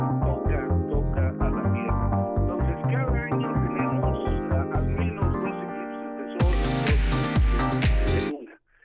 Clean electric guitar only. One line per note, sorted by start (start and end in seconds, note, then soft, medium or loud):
0.00 0.46 A#3 soft
0.00 0.45 D4 medium
0.00 0.44 G4 medium
0.45 1.63 D#3 medium
0.45 1.64 G#3 medium
0.45 1.65 C4 medium
0.45 1.65 G4 medium
1.63 1.88 F3 medium
1.63 1.88 A#3 medium
1.63 1.87 D4 medium
1.63 1.86 G4 medium
1.88 2.59 A#3 soft
1.88 2.60 D4 medium
1.88 2.61 G4 medium
2.59 3.53 D#3 medium
2.59 3.54 A#3 medium
2.59 3.54 D4 medium
2.59 3.56 G4 medium
3.54 3.78 D#3 medium
3.54 3.79 A#3 medium
3.54 3.78 D4 medium
3.54 3.77 G4 medium
3.78 4.27 A#3 soft
3.78 4.26 D4 medium
3.78 4.25 G4 medium
4.25 5.44 D#3 medium
4.25 5.45 G#3 medium
4.25 5.45 C4 medium
4.25 5.46 G4 medium
5.44 5.69 F3 medium
5.44 5.69 A#3 medium
5.44 5.68 D4 medium
5.44 5.67 G4 medium
5.68 6.39 A#3 soft
5.68 6.40 D4 medium
5.68 6.41 G4 medium
6.40 6.62 D#3 medium
6.40 6.63 A#3 loud
6.40 6.64 D4 loud
6.40 6.64 G4 loud
6.64 6.86 D#3 medium
6.64 6.87 A#3 medium
6.64 6.87 D4 medium
6.64 6.88 G4 medium
6.89 7.12 G4 loud
7.11 7.24 D#3 medium
7.11 7.24 A#3 medium
7.11 7.24 D4 medium
7.11 7.23 G4 medium
7.24 7.48 A#3 medium
7.24 7.47 D4 medium
7.24 7.46 G4 medium
7.48 7.59 A#3 medium
7.48 7.59 D4 medium
7.48 7.59 G4 medium
7.59 7.81 D#3 medium
7.59 7.82 A#3 medium
7.59 7.82 D4 medium
7.59 7.83 G4 medium
7.83 7.95 D#3 medium
7.95 8.07 A#3 medium
7.95 8.07 D4 medium
7.95 8.07 G4 medium
8.07 8.32 D#3 medium
8.07 8.32 G#3 medium
8.07 8.32 C4 medium
8.07 8.32 G4 loud